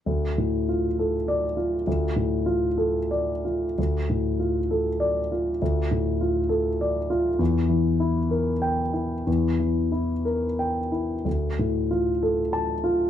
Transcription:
\new Staff \with { instrumentName = "Grand piano" } { \time 3/4 \key d \minor \tempo 4 = 96 << { r2 d''4 | r2. | r2 d''4 | r2. |
r2 g''4 | r2. | r2 a''4 | } \\ { d,8 a,8 f'8 a'4 f'8 | d,8 a,8 f'8 a'8 d''8 f'8 | d,8 a,8 f'8 a'4 f'8 | d,8 a,8 f'8 a'8 d''8 f'8 |
e,8 e8 e'8 bes'4 e'8 | e,8 e8 e'8 bes'8 g''8 e'8 | d,8 a,8 f'8 a'4 f'8 | } >> }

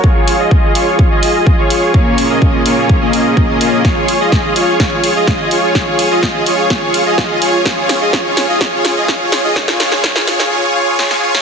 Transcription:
<<
  \new Staff \with { instrumentName = "Supersaw synth" } { \time 4/4 \key des \major \tempo 4 = 126 <f' aes' des''>8. <f' aes' ees''>8. <f' aes' des''>8. <f' aes' ees''>4 <f' aes' des''>8. | <bes des' f' aes' des''>8. <bes des' f' aes' ees''>8. <bes des' f' aes' des''>8. <bes des' f' aes' ees''>8. <bes des' f' aes' ees''>16 <bes des' f' aes' ees''>16 <bes des' f' aes' ees''>8 | <f' aes' des''>8. <f' aes' ees''>8. <f' aes' des''>8 <f' aes' des''>8. <f' aes' ees''>8. <f' aes' des''>8 | <f' aes' des''>8. <f' aes' ees''>8. <f' aes' des''>8 <f' aes' des''>8. <f' aes' ees''>8. <f' aes' des''>8 |
<f' aes' des''>8. <f' aes' ees''>16 <f' aes' des''>8. <f' aes' ees''>16 <f' aes' des''>8. <f' aes' ees''>16 <f' aes' des''>8. <f' aes' ees''>16 | <f' aes' des''>8 <f' aes' des''>8 <f' aes' des''>8 <f' aes' des''>8 <f' aes' des''>8 <f' aes' des''>8 <f' aes' des''>8 <f' aes' des''>8 | }
  \new DrumStaff \with { instrumentName = "Drums" } \drummode { \time 4/4 bd8 hho8 bd8 hho8 bd8 hho8 bd8 hho8 | bd8 hho8 bd8 hho8 bd8 hho8 bd8 hho8 | <bd sn>8 hho8 <bd sn>8 hho8 <bd sn>8 hho8 <bd sn>8 hho8 | <bd sn>8 hho8 <bd sn>8 hho8 <bd sn>8 hho8 <bd sn>8 hho8 |
<bd sn>8 <hho sn>8 <bd sn>8 <hho sn>8 <bd sn>8 <hho sn>8 <bd sn>8 <hho sn>8 | <bd sn>16 sn16 <hho sn>16 sn16 <bd sn>16 sn16 <hho sn>16 sn16 r4 sn16 sn8 sn16 | }
>>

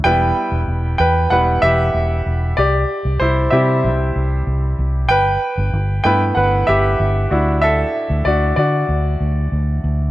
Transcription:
<<
  \new Staff \with { instrumentName = "Grand piano" } { \time 4/4 \key e \minor \tempo 4 = 95 << { <b' g''>4. <b' g''>8 <b' fis''>8 <g' e''>4. | <g' d''>4 <e' c''>8 <g' e''>4 r4. | <b' g''>4. <b' g''>8 <b' fis''>8 <g' e''>4. | <a' e''>4 <fis' d''>8 <fis' d''>4 r4. | } \\ { <g b e'>4. r8 <g b e'>8 r4. | r4. <g c' e'>2~ <g c' e'>8 | r4. <a b e'>2 <d' e' fis'>8~ | <d' e' fis'>4 r2. | } >> }
  \new Staff \with { instrumentName = "Fingered electric bass" } { \clef bass \time 4/4 \key e \minor e,,8 r16 e,,16 e,,8 e,8 e,,8 e,,8 e,,8 e,,8 | c,8 r16 c,16 c,8 c8 c,8 c,8 c,8 c,8 | g,,8 r16 g,,16 g,,8 g,8 g,,8 g,,8 g,,8 d,8~ | d,8 r16 d,16 d,8 d8 d,8 d,8 d,8 d,8 | }
>>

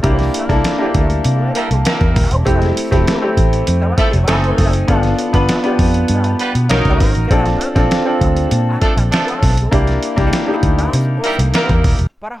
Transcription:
<<
  \new Staff \with { instrumentName = "Grand piano" } { \time 4/4 \key c \mixolydian \tempo 4 = 99 <bes d' e' g'>8. <bes d' e' a'>8 <bes d' e' g'>4.~ <bes d' e' g'>16 r4 | <a c' e' g'>8. <a c' e' g'>8 <a c' e' g'>4.~ <a c' e' g'>16 <a c' dis' aes''>4 | <b d' f' a'>8. <b d' f' b'>8 <b d' f' g'>4.~ <b d' f' g'>16 <cis' dis' fis' ais'>4 | <c' d' f' a'>8. <c' d' f' a'>8 <c' d' f' a'>4.~ <c' d' f' a'>16 r4 |
<bes d' e' g'>8. <bes d' e' g'>8 <bes d' ees' e' g'>4.~ <bes d' ees' e' g'>16 r4 | }
  \new Staff \with { instrumentName = "Horn section" } { \time 4/4 \key c \mixolydian r2 r8 <g bes e' bes'>16 r16 <g bes e' bes'>8. r16 | r2 r8 <f a e' a'>16 r16 <fis a dis' a'>8. r16 | r2 r8 <g b f' b'>16 r16 <fis ais dis' ais'>8. r16 | r2 r8 <f a d' a'>16 r16 <f a d' a'>8. r16 |
r2 r8 <g bes e' bes'>16 r16 <g bes e' bes'>8. r16 | }
  \new Staff \with { instrumentName = "Fingered electric bass" } { \clef bass \time 4/4 \key c \mixolydian c,8 r16 c,16 r8 d,8 c8 r16 c,16 r16 e,16 ees,,16 e,,16 | f,,8 r16 f,,16 r8 a,,8 f,8 r16 f,,16 fis,,8 fis,,8 | g,,8 r16 g,,16 r8 f,8 g,8 r16 b,16 b,,16 cis,16 aes,,16 a,,16 | bes,,8 r16 bes,,16 r8 d,8 bes,8 r16 bes,,16 r8 b,,8 |
c,8 r16 c,16 r8 d,8 c8 r16 c,16 r16 e,16 ees,,16 e,,16 | }
  \new DrumStaff \with { instrumentName = "Drums" } \drummode { \time 4/4 <hh bd>16 <hh sn>16 hh16 <hh bd sn>16 <hh sn>8 <hh bd>16 hh16 hh8 hh16 hh16 <hh sn>16 <hh bd>16 <hho bd sn>16 hh16 | <hh bd>16 <hh sn>16 hh16 <hh bd sn>16 <hh sn>8 <hh bd>16 hh16 hh8 <hh bd>16 hh16 <hh sn>16 hh16 <hho bd sn>16 hh16 | <hh bd>16 <hh sn>16 hh16 <hh bd sn>16 <hh sn>16 hh16 <hho bd>16 hh16 hh16 hh16 hh16 hh16 <hh sn>16 <hh bd>16 <hho bd sn>16 hh16 | <hh bd>16 <hh sn>16 hh16 <hh bd sn>16 <hh sn>8 <hh bd>16 hh16 hh8 <hh bd>16 hh16 <hh sn>16 hh16 <hho bd sn>16 hh16 |
<hh bd>16 <hh sn>16 hh16 <hh bd sn>16 <hh sn>8 <hh bd>16 hh16 hh8 hh16 hh16 <hh sn>16 <hh bd>16 <hho bd sn>16 hh16 | }
>>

